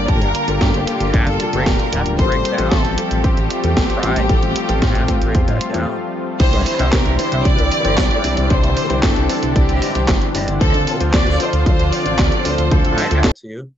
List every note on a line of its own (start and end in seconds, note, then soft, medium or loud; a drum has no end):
0.00 2.15 D3 medium
0.00 6.36 G3 medium
0.00 2.15 A#3 medium
0.00 2.15 A5 medium
0.08 0.20 G1 loud
0.08 0.45 A#3 medium
0.08 0.45 D4 medium
0.08 2.17 F4 medium
0.08 0.45 G4 medium
0.08 0.61 A#4 loud
0.08 0.45 A5 loud
0.08 kick loud
0.08 closed hi-hat medium
0.21 0.33 G1 medium
0.21 closed hi-hat soft
0.35 closed hi-hat medium
0.48 0.59 G1 medium
0.48 0.84 A#3 medium
0.48 0.84 D4 medium
0.48 0.84 G4 medium
0.48 0.84 A4 loud
0.48 closed hi-hat soft
0.61 0.73 G2 loud
0.61 1.14 G4 loud
0.61 kick loud
0.61 snare loud
0.61 closed hi-hat medium
0.74 0.86 G1 medium
0.74 closed hi-hat soft
0.87 1.10 A#3 medium
0.87 1.10 D4 medium
0.87 1.10 G4 medium
0.87 1.10 A4 medium
0.87 closed hi-hat medium
1.00 1.12 G1 medium
1.00 closed hi-hat soft
1.14 1.25 G1 medium
1.14 1.50 A#3 medium
1.14 1.50 D4 medium
1.14 1.50 G4 medium
1.14 1.66 A4 loud
1.14 1.50 A4 medium
1.14 kick loud
1.14 closed hi-hat medium
1.27 1.38 G1 medium
1.27 closed hi-hat soft
1.40 closed hi-hat medium
1.53 1.65 G1 medium
1.53 1.89 A#3 medium
1.53 1.89 D4 medium
1.53 1.89 G4 medium
1.53 1.89 A4 medium
1.53 closed hi-hat soft
1.66 1.78 D1 loud
1.66 2.06 A#4 loud
1.66 kick loud
1.66 snare loud
1.66 closed hi-hat medium
1.79 closed hi-hat soft
1.92 2.04 D1 medium
1.92 2.16 A#3 medium
1.92 2.16 D4 medium
1.92 2.16 G4 medium
1.92 2.16 A#4 medium
1.92 closed hi-hat medium
2.06 2.17 D1 medium
2.06 closed hi-hat soft
2.19 2.30 A1 loud
2.19 6.36 F3 medium
2.19 6.36 A3 medium
2.19 6.36 C4 medium
2.19 2.55 C4 medium
2.19 2.55 F4 medium
2.19 4.27 G4 medium
2.19 2.55 G4 medium
2.19 2.55 A4 medium
2.19 2.68 C5 loud
2.19 kick loud
2.19 closed hi-hat medium
2.32 2.44 A1 medium
2.32 closed hi-hat soft
2.45 closed hi-hat medium
2.58 2.70 A1 medium
2.58 2.95 C4 loud
2.58 2.95 F4 medium
2.58 2.95 G4 medium
2.58 2.95 A4 loud
2.58 closed hi-hat soft
2.71 2.83 A1 loud
2.71 3.24 A4 loud
2.71 kick loud
2.71 snare loud
2.71 closed hi-hat medium
2.85 2.96 A1 medium
2.85 closed hi-hat soft
2.98 3.21 C4 medium
2.98 3.21 F4 medium
2.98 3.21 G4 medium
2.98 3.21 A4 medium
2.98 closed hi-hat medium
3.11 3.23 A1 medium
3.11 closed hi-hat soft
3.24 3.36 A1 loud
3.24 3.60 C4 medium
3.24 3.60 F4 medium
3.24 3.60 G4 medium
3.24 5.87 G4 loud
3.24 3.60 C5 medium
3.24 kick loud
3.24 closed hi-hat medium
3.37 3.49 A1 medium
3.37 closed hi-hat soft
3.50 closed hi-hat medium
3.64 3.75 E2 medium
3.64 4.00 C4 medium
3.64 4.00 F4 medium
3.64 4.00 G4 medium
3.64 4.00 A4 loud
3.64 closed hi-hat soft
3.77 3.88 A1 loud
3.77 kick loud
3.77 snare loud
3.77 closed hi-hat medium
3.90 closed hi-hat soft
4.03 4.15 A1 loud
4.03 4.26 C4 medium
4.03 4.26 F4 medium
4.03 4.26 G4 medium
4.03 4.26 C5 medium
4.03 closed hi-hat loud
4.16 4.28 A1 medium
4.16 closed hi-hat soft
4.29 4.41 A1 loud
4.29 4.66 C4 medium
4.29 4.66 F4 medium
4.29 6.38 F4 medium
4.29 4.66 G4 medium
4.29 4.66 A4 loud
4.29 kick loud
4.29 closed hi-hat medium
4.43 4.54 A1 medium
4.43 closed hi-hat soft
4.56 closed hi-hat loud
4.69 4.81 A1 medium
4.69 5.05 C4 loud
4.69 5.05 F4 medium
4.69 5.05 G4 medium
4.69 5.05 A4 loud
4.69 closed hi-hat soft
4.82 4.94 A2 loud
4.82 kick loud
4.82 snare loud
4.82 closed hi-hat medium
4.95 5.07 A1 medium
4.95 closed hi-hat soft
5.08 5.31 C4 medium
5.08 5.31 F4 medium
5.08 5.31 G4 medium
5.08 5.31 A4 medium
5.08 kick medium
5.08 closed hi-hat loud
5.21 5.33 A1 medium
5.21 closed hi-hat soft
5.35 5.46 E2 loud
5.35 5.71 C4 medium
5.35 5.71 F4 medium
5.35 5.71 G4 medium
5.35 5.71 C5 medium
5.35 kick loud
5.35 closed hi-hat medium
5.48 5.59 A2 medium
5.48 closed hi-hat soft
5.61 closed hi-hat medium
5.74 5.86 E2 medium
5.74 5.87 C4 medium
5.74 5.87 F4 medium
5.74 5.87 G4 medium
5.74 5.87 A4 medium
5.74 closed hi-hat soft
6.40 6.52 C2 loud
6.40 13.32 D3 medium
6.40 10.57 E3 medium
6.40 10.57 G3 medium
6.40 10.57 C4 medium
6.40 6.76 D4 medium
6.40 6.76 E4 medium
6.40 8.48 E4 medium
6.40 6.76 G4 medium
6.40 6.64 C5 loud
6.40 6.76 C5 loud
6.40 kick loud
6.40 closed hi-hat medium
6.40 crash loud
6.53 6.65 C2 medium
6.53 closed hi-hat soft
6.66 6.91 C5 loud
6.66 open hi-hat loud
6.79 6.91 C2 medium
6.79 7.16 D4 loud
6.79 7.16 E4 medium
6.79 7.16 G4 medium
6.79 7.16 C5 loud
6.79 closed hi-hat soft
6.92 7.04 C2 loud
6.92 7.19 A#4 loud
6.92 kick loud
6.92 snare loud
6.92 clap loud
6.92 closed hi-hat medium
7.06 7.17 C2 medium
7.06 closed hi-hat soft
7.19 7.42 D4 medium
7.19 7.42 E4 medium
7.19 7.42 G4 medium
7.19 7.42 C5 loud
7.19 7.43 C5 loud
7.19 open hi-hat loud
7.32 7.44 C2 medium
7.32 closed hi-hat soft
7.45 7.57 C2 loud
7.45 7.81 D4 medium
7.45 7.81 E4 medium
7.45 7.81 G4 medium
7.45 8.50 D5 loud
7.45 7.81 D5 medium
7.45 kick loud
7.45 closed hi-hat medium
7.58 7.70 C2 medium
7.58 closed hi-hat soft
7.72 open hi-hat loud
7.85 7.96 G1 medium
7.85 8.21 D4 medium
7.85 8.21 E4 medium
7.85 8.21 G4 medium
7.85 8.21 C5 medium
7.85 closed hi-hat soft
7.98 8.09 C2 loud
7.98 kick loud
7.98 snare loud
7.98 clap loud
7.98 closed hi-hat medium
8.11 closed hi-hat soft
8.24 8.36 C2 loud
8.24 8.47 D4 medium
8.24 8.47 E4 medium
8.24 8.47 G4 medium
8.24 8.47 D5 medium
8.24 open hi-hat loud
8.37 8.49 C2 medium
8.37 closed hi-hat soft
8.50 8.62 C2 loud
8.50 8.87 D4 medium
8.50 10.59 D4 medium
8.50 8.87 E4 medium
8.50 8.87 G4 medium
8.50 8.87 C5 loud
8.50 9.03 C5 loud
8.50 kick loud
8.50 closed hi-hat medium
8.64 8.75 C2 medium
8.64 closed hi-hat soft
8.77 open hi-hat loud
8.90 9.02 C2 medium
8.90 9.26 D4 loud
8.90 9.26 E4 medium
8.90 9.26 G4 medium
8.90 9.26 C5 loud
8.90 closed hi-hat soft
9.03 9.15 G1 loud
9.03 9.52 A4 medium
9.03 kick loud
9.03 snare loud
9.03 clap loud
9.03 closed hi-hat medium
9.16 9.28 C2 medium
9.16 closed hi-hat soft
9.29 9.53 D4 medium
9.29 9.53 E4 medium
9.29 9.53 G4 medium
9.29 9.53 C5 medium
9.29 open hi-hat loud
9.43 9.54 C2 medium
9.43 closed hi-hat soft
9.56 9.67 C2 loud
9.56 9.92 D4 medium
9.56 9.92 E4 medium
9.56 9.92 G4 medium
9.56 10.35 G4 medium
9.56 9.92 D5 medium
9.56 kick loud
9.56 closed hi-hat medium
9.69 9.80 C2 medium
9.69 closed hi-hat soft
9.82 open hi-hat loud
9.95 10.07 C2 medium
9.95 10.32 D4 medium
9.95 10.32 E4 medium
9.95 10.32 G4 medium
9.95 10.32 C5 medium
9.95 closed hi-hat soft
10.08 10.20 G1 loud
10.08 kick loud
10.08 snare loud
10.08 clap loud
10.08 closed hi-hat medium
10.22 closed hi-hat soft
10.34 10.46 G1 loud
10.34 10.58 D4 medium
10.34 10.58 E4 medium
10.34 10.58 G4 medium
10.34 10.58 D5 medium
10.34 open hi-hat loud
10.48 10.59 G1 medium
10.48 closed hi-hat soft
10.61 10.73 D2 loud
10.61 13.32 F3 medium
10.61 13.32 C4 medium
10.61 10.97 D4 medium
10.61 10.97 F4 medium
10.61 12.69 F4 medium
10.61 10.85 A4 loud
10.61 10.97 A4 medium
10.61 10.97 C5 loud
10.61 13.32 A5 medium
10.61 kick loud
10.61 closed hi-hat medium
10.74 10.86 D2 medium
10.74 closed hi-hat soft
10.87 10.99 A4 medium
10.87 open hi-hat loud
11.00 11.12 D2 medium
11.00 11.37 D4 loud
11.00 11.37 F4 medium
11.00 11.37 A4 medium
11.00 11.37 C5 loud
11.00 closed hi-hat soft
11.14 11.25 D2 loud
11.14 11.38 D5 loud
11.14 kick loud
11.14 snare loud
11.14 clap loud
11.14 closed hi-hat medium
11.27 11.38 D2 medium
11.27 closed hi-hat soft
11.40 11.63 D4 medium
11.40 11.63 F4 medium
11.40 11.63 A4 medium
11.40 11.63 C5 medium
11.40 11.65 C5 loud
11.40 open hi-hat loud
11.53 11.65 D2 medium
11.53 closed hi-hat soft
11.66 11.78 D2 loud
11.66 12.03 D4 medium
11.66 12.03 F4 medium
11.66 12.03 A4 medium
11.66 11.91 C5 loud
11.66 12.03 D5 medium
11.66 kick loud
11.66 closed hi-hat medium
11.79 11.91 D2 medium
11.79 closed hi-hat soft
11.92 12.45 D5 loud
11.92 open hi-hat loud
12.06 12.17 A1 medium
12.06 12.42 D4 medium
12.06 12.42 F4 medium
12.06 12.42 A4 medium
12.06 12.42 C5 loud
12.06 closed hi-hat soft
12.19 12.30 D2 loud
12.19 kick loud
12.19 snare loud
12.19 clap loud
12.19 closed hi-hat medium
12.32 closed hi-hat soft
12.45 12.57 D2 medium
12.45 12.68 D4 medium
12.45 12.68 F4 medium
12.45 12.68 A4 medium
12.45 12.71 C5 loud
12.45 12.68 D5 medium
12.45 open hi-hat loud
12.58 12.70 D2 medium
12.58 closed hi-hat soft
12.71 12.83 D2 loud
12.71 13.08 D4 medium
12.71 13.08 F4 medium
12.71 13.08 A4 medium
12.71 13.23 A4 loud
12.71 13.08 C5 loud
12.71 13.32 E5 medium
12.71 kick loud
12.71 closed hi-hat medium
12.85 12.96 D2 medium
12.85 closed hi-hat soft
12.98 open hi-hat loud
13.11 13.23 D2 medium
13.11 13.32 D4 loud
13.11 13.32 F4 medium
13.11 13.32 A4 medium
13.11 13.32 C5 loud
13.11 closed hi-hat soft
13.24 13.32 D1 loud
13.24 13.32 A4 medium
13.24 kick loud
13.24 snare loud
13.24 clap loud
13.24 closed hi-hat medium